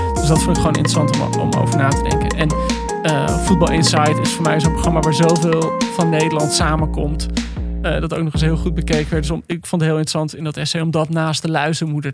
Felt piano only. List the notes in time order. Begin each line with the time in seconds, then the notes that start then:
Already playing: A#4 A#5
0.16 F4 F5
0.36 A#4 A#5
0.55 G#4 G#5
0.94 C5 C6
1.14 A#4 A#5
1.33 G#4 G#5
1.53 A#4 A#5
1.72 F4 F5
1.91 A#4 A#5
2.11 G#4 G#5
2.50 C5 C6
2.69 A#4 A#5
2.88 G#4 G#5
3.09 A#4 A#5
3.28 F4 F5
3.47 A#4 A#5
3.67 G#4 G#5
4.06 C5 C6
4.25 A#4 A#5
4.45 G#4 G#5
4.64 A#4 A#5
4.84 F4 F5
5.03 A#4 A#5
5.23 G#4 G#5
5.62 C5 C6
5.81 A#4 A#5
6.01 G#4 G#5
6.20 A#4 A#5
6.40 F4 F5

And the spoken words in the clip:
Dus dat vond ik gewoon interessant om, om over na te denken. En eh Voetbal Insight is voor mij zo'n programma waar zoveel van Nederland samenkomt. eh, dat ook nog eens heel goed bekeken werd. Dus om, ik vond het heel interessant in dat essay om dat naast de luizenmoeder